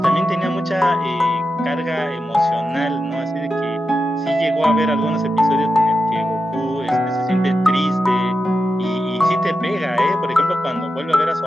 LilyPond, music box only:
\new Staff \with { instrumentName = "Music box" } { \time 6/8 \key e \major \tempo 4. = 52 cis'''4 b''8 b''4. | gis''2 r4 | b''4 a''8 a''4. | fis''4 dis'''8 b''4 r8 |
cis'''4 b''8 e'''4 e'''8 | }